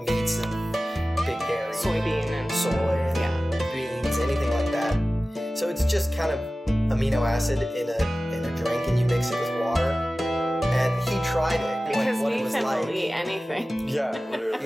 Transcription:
0.08 0.70 A1 medium
0.08 0.70 E3 medium
0.08 0.94 A3 medium
0.08 0.73 B4 medium
0.51 1.22 E4 soft
0.51 1.22 A4 soft
0.51 1.23 E5 medium
0.74 1.15 B3 medium
0.74 1.15 D5 medium
0.96 1.26 E2 medium
0.96 1.81 E3 medium
1.17 1.39 C4 medium
1.17 1.38 E5 medium
1.39 1.81 B3 medium
1.39 2.10 E4 soft
1.39 2.10 A4 soft
1.39 1.81 D5 medium
1.39 2.10 E5 soft
1.83 2.45 A1 medium
1.83 2.69 A3 medium
1.83 2.46 A3 medium
1.83 2.45 C5 medium
2.27 2.97 E4 soft
2.27 2.97 A4 soft
2.27 2.98 C5 medium
2.49 3.12 F3 medium
2.49 3.11 A4 medium
2.71 3.64 E2 medium
2.71 3.57 C3 medium
3.15 3.49 G#3 medium
3.15 3.86 C4 medium
3.15 3.58 E4 medium
3.15 3.51 B4 medium
3.52 3.59 B3 soft
3.52 3.59 D5 medium
3.59 4.00 A3 medium
3.59 3.95 E4 soft
3.59 3.95 A4 soft
3.59 4.05 C5 medium
3.59 3.95 C5 soft
4.03 4.64 D2 medium
4.03 4.89 D3 medium
4.03 4.10 A3 medium
4.03 4.12 D5 medium
4.11 4.18 B3 soft
4.11 4.20 D5 medium
4.20 4.26 B3 medium
4.20 4.27 D5 medium
4.28 4.34 B3 soft
4.28 4.34 D5 soft
4.36 4.42 B3 soft
4.36 4.42 D5 soft
4.43 4.50 B3 soft
4.43 5.17 D4 soft
4.43 5.17 F4 soft
4.43 4.49 D5 soft
4.48 4.57 B3 soft
4.48 5.18 A4 medium
4.48 4.57 D5 medium
4.59 4.65 B3 soft
4.59 4.65 D5 soft
4.66 4.72 B3 medium
4.66 4.71 D5 medium
4.73 4.80 B3 soft
4.73 4.79 D5 soft
4.81 4.87 B3 medium
4.81 4.88 D5 medium
4.89 5.22 A1 medium
4.89 5.77 A3 medium
4.89 4.95 B3 soft
4.89 4.95 D5 medium
5.35 6.06 D4 soft
5.35 6.06 F4 soft
5.35 6.06 A4 soft
5.79 6.41 D2 medium
5.79 6.65 D3 medium
6.23 6.93 D4 soft
6.23 6.94 F4 soft
6.23 6.94 A4 soft
6.67 7.59 A1 loud
6.67 7.53 A3 medium
7.12 7.55 D4 medium
7.12 7.55 F4 soft
7.12 7.55 A4 soft
7.56 7.91 D4 soft
7.56 7.91 F4 soft
7.56 7.91 A4 soft
7.99 8.60 E2 medium
7.99 8.84 E3 medium
7.99 8.62 G#3 medium
7.99 8.65 B4 medium
8.43 9.13 B3 soft
8.43 9.14 E4 soft
8.43 9.14 G#4 soft
8.66 9.06 B3 medium
8.66 9.08 D5 medium
8.87 9.17 B1 medium
8.87 9.72 B2 medium
9.09 9.30 C4 medium
9.09 9.31 E5 medium
9.31 10.01 B3 soft
9.31 9.72 B3 medium
9.31 10.01 E4 soft
9.31 10.02 G#4 soft
9.31 9.72 D5 medium
9.74 10.36 E2 medium
9.74 10.60 E3 medium
9.74 10.16 B3 medium
9.74 10.16 E5 medium
10.18 10.59 C4 medium
10.18 10.89 E4 soft
10.18 10.89 G#4 soft
10.18 10.89 B4 soft
10.18 10.62 E5 medium
10.62 11.55 B1 medium
10.62 11.04 B3 medium
10.62 11.03 D5 medium
11.06 11.48 C4 medium
11.06 11.49 E4 soft
11.06 11.49 G#4 medium
11.06 11.76 B4 soft
11.06 11.47 E5 medium
11.49 11.85 G#3 soft
11.49 11.91 C4 medium
11.49 11.85 E4 soft
11.49 11.85 G#4 soft
11.49 11.93 E5 medium
11.93 12.79 A3 medium
11.93 14.39 E4 medium
11.93 14.39 A5 medium
12.38 13.08 E4 soft
12.38 13.08 A4 soft
12.38 13.09 C5 soft
12.82 13.67 E3 medium
13.25 13.96 E4 soft
13.25 13.96 A4 soft
13.25 13.96 C5 soft
13.70 14.39 A3 medium
14.13 14.39 E4 soft
14.13 14.39 A4 soft
14.13 14.39 C5 soft

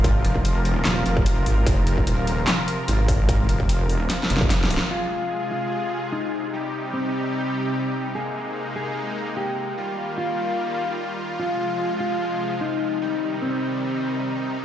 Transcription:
0.00 0.23 G#1 loud
0.00 4.87 C3 medium
0.00 4.87 F3 medium
0.00 4.87 F4 medium
0.00 4.89 A#4 loud
0.04 kick loud
0.04 closed hi-hat medium
0.25 0.67 F1 loud
0.25 closed hi-hat medium
0.36 kick medium
0.45 closed hi-hat medium
0.65 0.84 E1 loud
0.65 closed hi-hat medium
0.85 1.04 D#1 loud
0.85 snare loud
0.85 clap medium
0.85 closed hi-hat medium
1.06 1.45 F1 loud
1.06 closed hi-hat medium
1.17 kick loud
1.26 closed hi-hat medium
1.46 1.65 G#1 medium
1.46 open hi-hat medium
1.67 2.06 F1 medium
1.67 kick loud
1.67 closed hi-hat medium
1.87 closed hi-hat medium
1.98 kick medium
2.07 2.46 D#1 loud
2.07 closed hi-hat medium
2.27 closed hi-hat medium
2.48 snare loud
2.48 clap medium
2.48 closed hi-hat medium
2.68 closed hi-hat medium
2.88 3.47 G#1 loud
2.88 closed hi-hat medium
3.08 kick loud
3.08 open hi-hat medium
3.29 kick loud
3.29 closed hi-hat medium
3.49 3.91 F1 loud
3.49 closed hi-hat medium
3.60 kick medium
3.69 closed hi-hat medium
3.89 4.08 E1 loud
3.89 open hi-hat medium
4.10 snare medium
4.10 closed hi-hat medium
4.23 snare medium
4.30 4.39 F1 loud
4.30 closed hi-hat medium
4.37 snare medium
4.41 4.80 F1 loud
4.41 kick loud
4.50 snare loud
4.50 closed hi-hat medium
4.64 snare loud
4.71 open hi-hat medium
4.77 snare loud
4.91 9.73 C3 medium
4.91 6.51 G#3 medium
4.91 5.44 F4 medium
4.91 6.51 F4 medium
4.91 6.51 G#4 medium
5.52 6.05 F4 medium
6.12 6.86 D#4 medium
6.53 8.14 G3 medium
6.53 8.14 D#4 medium
6.53 8.14 G4 medium
6.93 8.08 C4 medium
8.15 9.76 G#3 medium
8.15 9.76 A#3 medium
8.15 9.76 D#4 medium
8.15 8.69 G#4 medium
8.76 9.29 G#4 medium
9.37 10.10 G4 medium
9.77 11.38 D#3 medium
9.77 11.38 G3 medium
9.77 11.38 A#3 medium
9.77 12.98 F4 medium
10.18 11.32 F4 medium
11.40 14.64 C3 medium
11.40 13.00 F3 medium
11.40 13.00 G#3 medium
11.40 11.93 F4 medium
12.00 12.54 F4 medium
12.61 13.35 D#4 medium
13.02 14.62 D#3 medium
13.02 14.62 G3 medium
13.02 14.64 D#4 loud
13.42 14.56 C4 medium

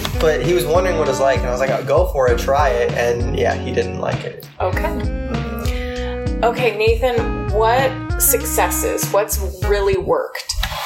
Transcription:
0.00 0.71 F1 loud
0.14 0.77 B3 medium
0.14 kick medium
0.14 closed hi-hat soft
0.14 shaker soft
0.44 snare loud
0.44 closed hi-hat medium
0.74 1.00 G#1 medium
0.74 1.19 G#3 medium
0.74 1.20 D4 medium
0.74 1.98 D4 loud
0.74 1.20 F#4 medium
0.74 1.19 C#5 medium
0.74 kick medium
0.74 shaker soft
1.06 1.56 A#1 medium
1.06 closed hi-hat medium
1.35 1.73 G#3 medium
1.35 1.74 D4 medium
1.35 1.74 F#4 medium
1.35 1.73 C#5 medium
1.35 kick medium
1.35 shaker medium
1.67 snare loud
1.67 closed hi-hat medium
1.97 2.12 C#2 medium
1.97 kick medium
1.97 shaker soft
2.27 3.16 D#2 medium
2.27 2.43 F3 medium
2.27 2.50 F#3 medium
2.27 2.50 A#3 medium
2.27 2.51 C#4 medium
2.27 2.51 F4 medium
2.27 kick loud
2.27 closed hi-hat medium
2.58 2.92 G#3 medium
2.58 kick medium
2.58 shaker soft
2.89 3.21 F#3 medium
2.89 snare loud
2.89 closed hi-hat medium
3.19 3.95 F2 medium
3.19 4.39 F#3 medium
3.19 4.06 A#3 medium
3.19 4.06 C#4 medium
3.19 3.28 F#4 medium
3.19 kick medium
3.19 shaker soft
3.27 4.10 G#4 medium
3.51 closed hi-hat medium
3.82 closed hi-hat medium
3.82 shaker medium
4.12 snare loud
4.12 closed hi-hat medium
4.42 snare soft
4.42 shaker soft
4.60 4.71 F#2 medium
4.72 5.61 C2 medium
4.72 5.17 F#3 medium
4.72 5.06 G#3 medium
4.72 5.17 A#3 medium
4.72 5.17 C4 medium
4.72 5.18 D#4 medium
4.72 kick loud
4.72 closed hi-hat medium
5.04 5.35 C4 medium
5.04 kick medium
5.04 shaker soft
5.34 5.67 A#3 medium
5.34 snare loud
5.34 closed hi-hat medium
5.65 5.90 C#2 medium
5.65 6.87 B3 medium
5.65 kick medium
5.65 shaker soft
5.96 6.46 B1 medium
5.96 closed hi-hat medium
6.25 6.63 F#3 medium
6.25 6.63 A3 medium
6.25 6.64 C#4 medium
6.25 6.64 D#4 medium
6.25 kick medium
6.25 closed hi-hat medium
6.25 shaker medium
6.57 snare loud
6.57 closed hi-hat medium
6.87 7.02 D#2 medium
6.87 kick medium
6.87 shaker soft
7.17 8.06 A#1 loud
7.17 7.40 G#3 medium
7.17 7.40 C4 medium
7.17 7.41 C#4 medium
7.17 7.41 D#4 medium
7.17 7.51 G#4 loud
7.17 kick loud
7.17 closed hi-hat medium
7.48 7.81 F#4 medium
7.48 kick medium
7.48 shaker soft
7.79 8.11 D#4 medium
7.79 snare loud
7.79 closed hi-hat medium
8.10 8.84 C2 medium
8.10 8.26 F4 medium
8.10 kick medium
8.10 shaker soft
8.27 8.42 C#4 medium
8.40 9.32 D#4 medium
8.40 closed hi-hat medium
8.71 closed hi-hat medium
8.71 shaker soft
9.01 snare loud
9.01 closed hi-hat medium
9.32 9.46 C#2 medium
9.32 snare soft
9.32 shaker soft
9.62 9.94 A#1 loud
9.62 9.77 G#3 medium
9.62 kick loud
9.62 closed hi-hat medium

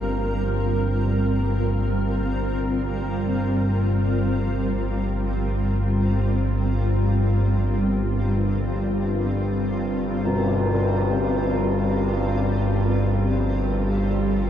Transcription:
0.00 14.49 G1 medium
0.00 14.49 G2 medium
0.00 14.49 G3 medium
0.00 14.49 C4 medium
0.00 10.24 F4 medium
0.00 14.49 F4 medium
0.00 12.10 A#4 medium
10.25 14.49 F4 medium
10.25 tam-tam medium
11.72 14.49 A4 medium

